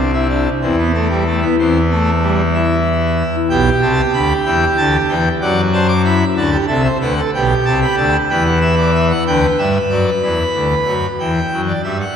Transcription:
pipe organ
Already playing: C2 C3 D4
0.13 E4
0.29 D4
0.61 E2 E3 C4
0.78 B3
0.94 A3
1.09 G3
1.27 A3
1.42 B3
1.59 E2 E3 C4
1.91 A3
2.22 G3
2.54 E4
3.50 B1 B2 G4 G5
3.81 C2 C3 A5
4.13 D2 D3 B5
4.45 E2 E3 G5
4.77 D2 D3 A5
5.09 E2 E3 G5
5.41 F#2 F#3 D5 F#5
5.73 C5 A5
5.88 D6
6.05 E4 B5
6.37 D2 D3 F#4 A5
6.52 G4
6.68 C2 C3 A4 E5
6.84 C5
7.01 D2 D3 B4 F#5
7.17 A4
7.34 B1 B2 G4 G5
7.65 C2 C3 A5
7.82 B5
7.96 D2 D3 A5
8.29 E2 E3 B4 G5
8.45 F#5
8.61 E5
8.78 D5
8.95 E5
9.11 F#5
9.27 D2 D3 B4 G5
9.58 G2 G3 E5
9.90 F#2 F#3 D5
10.23 E2 E3 B5
10.54 D2 D3
10.86 F#2 F#3
11.19 E2 E3 G5
11.52 F#2 F#3
11.68 D5
11.83 G2 G3 E5
12.00 F#5

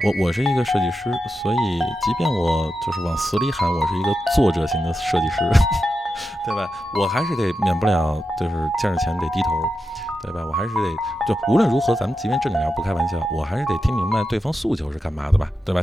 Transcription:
synth bell
0.01 C#7
0.46 G#5
0.68 F#5
1.13 G#5
1.58 A#5
1.81 F#5
2.03 B5
2.25 A#5
2.48 A#5
2.92 D#6
3.37 C#6
3.59 B5
3.82 A#5
4.04 G#5
4.26 F5
4.71 F#5
5.16 G#5
5.38 F5
5.61 A#5
5.83 G#5
6.05 G#5
6.50 C#6
6.95 B5
7.17 C#6
7.62 G#5
7.85 F#5
8.29 G#5
8.74 A#5
8.97 F#5
9.19 B5
9.41 A#5
9.64 A#5
10.09 D#6
10.54 C#6
10.76 B5
10.98 A#5
11.21 G#5
11.43 F5
11.88 F#5
12.32 G#5
12.55 F5
12.77 A#5
13.00 G#5
13.22 G#5
13.67 C#6
14.12 B5

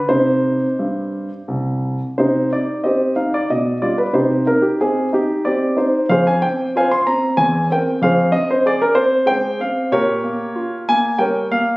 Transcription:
grand piano
0.09 C3 C4 D#4 C5
0.79 G2
1.48 C2
2.18 C3 D#4 G4 C5
2.52 D#4 D5
2.83 C4 G4 C5 D#5
3.16 D#4 F5
3.34 D5
3.50 B2 D#5
3.82 G3 F4 D5
3.98 B4
4.13 C3 D#4 G4 C5
4.46 D#4 A#4
4.62 G4
4.81 C4 G#4
5.13 D#4 G4
5.45 C4 G4 D5
5.76 D#4 C5
6.09 F2 G#4 C5 F5
6.27 G#5
6.42 C4 G5
6.76 F4 C5 F5 G#5
6.91 C6
7.06 C4 A#5
7.37 E2 G#5
7.70 C4 A#4 G5
8.02 F2 G#4 C5 F5
8.31 C4 D#5
8.51 C5
8.66 G#4 D5
8.82 A#4
8.95 C4 C5
9.26 G#3 C5 G5
9.60 C4 F5
9.92 A#2 G4 A#4 C#5
10.24 A#3
10.55 F4
10.88 A#3 G#5
11.19 G3 A#4 C#5 G5
11.51 A#3 F5

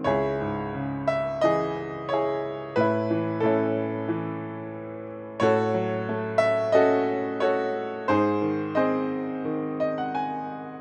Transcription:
upright piano
0.04 C#2 E4 G#4 C#5
0.41 G#2
0.74 C#3
1.08 E5
1.41 E3 G#4 D#5
2.09 C#5
2.13 E4 G#4
2.76 A2 B4
2.80 E4
3.10 E3
3.40 A2 A4
3.45 C#4 E4
4.09 E3
5.40 A2 F#4 A4 C#5
5.74 F#3
6.09 A3
6.38 E5
6.72 C#4 F#4 A4 D#5
7.40 F#4 A4 C#5
8.08 G#2 D#4 G#4 C5
8.42 D#3
8.75 C4 G#4 C5 D#5
9.45 D#3
9.80 D#5
9.98 F#5
10.15 G#5

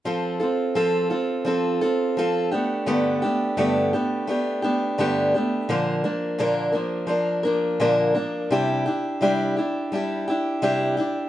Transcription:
steel-string acoustic guitar
0.05 F3 C4 F4 A4
0.40 C4 F4 A4
0.75 F3 C4 F4 A4
1.10 C4 F4 A4
1.45 F3 C4 F4 A4
1.81 C4 F4 A4
2.17 F3 C4 F4 A4
2.51 A3 B3 D4 G4
2.86 G2 D3 A3 B3 D4 G4
3.22 A3 B3 D4 G4
3.57 G2 D3 A3 B3 D4 G4
3.93 A3 B3 D4 G4
4.27 A3 B3 D4 G4
4.62 A3 B3 D4 G4
4.98 G2 D3 A3 B3 D4 G4
5.34 A3 B3 D4 G4
5.69 A#2 D3 F3 A#3 D4 A#4
6.04 F3 A#3 D4 A#4
6.38 A#2 D3 F3 A#3 D4 A#4
6.72 F3 A#3 D4 A#4
7.07 F3 A#3 D4 A#4
7.43 F3 A#3 D4 A#4
7.80 A#2 D3 F3 A#3 D4 A#4
8.15 F3 A#3 D4 A#4
8.51 C3 G3 D4 E4 G4
8.86 D4 E4 G4
9.21 C3 G3 D4 E4 G4
9.57 D4 E4 G4
9.92 G3 D4 E4 G4
10.28 D4 E4 G4
10.62 C3 G3 D4 E4 G4
10.97 D4 E4 G4

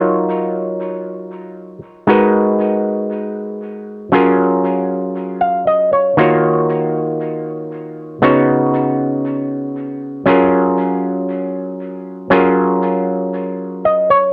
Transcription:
clav
Already playing: F#3 D#4 F4 A#4 C#5
2.07 G#3 D#4 F#4 A#4 B4
4.12 F#3 C#4 F4 G#4 A#4
5.41 F5
5.67 D#5
5.93 C#5
6.17 D#3 A#3 F4 F#4 C#5
8.22 C#3 B3 D#4 F#4 C#5
10.26 F#3 C#4 F4 G#4 A#4
12.30 F#3 C#4 F4 G#4 A#4
13.85 D#5
14.10 C#5

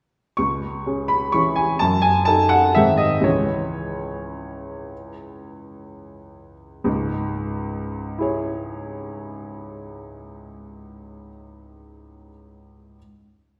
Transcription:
upright piano
0.37 C#2 C#6
0.86 C#4 G#4
1.08 B5
1.32 E3 C#4 G#4 C#6
1.56 G#5
1.79 F#2 A5
2.02 G#5
2.25 D#4 A4 A5
2.49 F#5
2.75 G#2 D#3 C4 G#4 E5
2.97 D#5
3.21 C#2 E3 C#4 G#4 C#5
6.84 C#2 G#2
8.18 E4 G#4 C#5

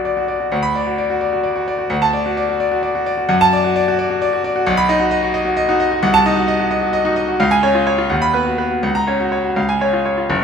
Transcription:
grand piano
Already playing: B1 F#4 D5 F#5 B5
0.05 D5
0.17 F#4
0.28 D5
0.40 F#4
0.52 D2 F#5
0.63 B5
0.75 D5
0.87 F#4
0.98 D5
1.10 F#4
1.21 D5
1.32 F#4
1.44 D5
1.56 F#4
1.68 D5
1.79 F#4
1.90 D2 F#5
2.02 A5
2.13 D5
2.26 F#4
2.37 D5
2.49 F#4
2.60 D5
2.72 F#4
2.83 D5
2.95 F#4
3.06 D5
3.18 F#4
3.29 F#2 F#5
3.41 A5
3.53 D5
3.64 F#4
3.76 D5
3.88 F#4
3.99 D5
4.10 F#4
4.22 D5
4.33 F#4
4.44 D5
4.56 F#4
4.67 B1 F#5
4.77 B5
4.89 D#4 D#5
5.00 F#4
5.11 D#5
5.23 F#4
5.34 D#5
5.45 F#4
5.57 D#5
5.69 D#4 F#4
5.80 D#5
5.91 F#4
6.03 C2 F#5
6.14 A5
6.26 D#4 D#5
6.36 F#4
6.48 D#5
6.59 F#4
6.71 D#5
6.82 F#4
6.93 D#5
7.05 D#4 F#4
7.16 D#5
7.28 F#4
7.40 C#2 F5
7.51 G#5
7.63 C#4 C#5
7.75 F4
7.87 C#5
7.98 F4
8.10 D#2 F#5
8.22 B5
8.34 B3 B4
8.46 F#4
8.58 B4
8.70 F#4
8.83 C#2 F#5
8.95 A#5
9.07 C#4 C#5
9.20 F#4
9.32 C#5
9.44 F#4
9.56 C#2 F5
9.69 G#5
9.81 C#4 C#5
9.93 F4
10.05 C#5
10.18 F4
10.30 F#1

